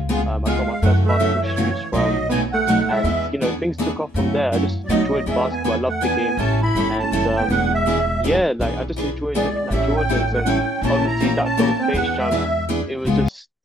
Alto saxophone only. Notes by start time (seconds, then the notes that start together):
0.46 G#3
0.83 A3
1.05 A3
1.41 E3
1.93 F#3
2.29 B3
2.53 A3
2.91 G#3
4.84 F#3
4.91 F#3
5.28 G#3
5.51 B3
5.65 B3
5.87 A3
6.02 B3
6.39 C#4
6.63 E4
7.01 C#4
7.38 B3
7.50 B3
7.74 G#3
9.35 G#3
9.72 G3
9.95 C#4
10.32 A3
10.45 C#4
10.82 C#4
11.05 E4
11.42 C#4
11.79 C4
11.92 B3
12.17 G#3